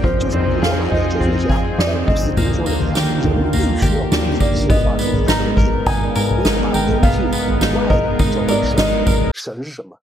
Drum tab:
TB |----------------|x-x-x---x-x-x-x-|x-x-x---x-x-x-x-|x-x-x---x-x-x-x-|
SD |----o-------o---|----o-------o---|----o-------o---|----o-------o---|
FT |o--o--o-o------o|o--o--o-o------o|o--o--o----o---o|o--o--o----o---o|
BD |o---------o---o-|----------o---o-|o-----o-o-------|o-----o-o-----o-|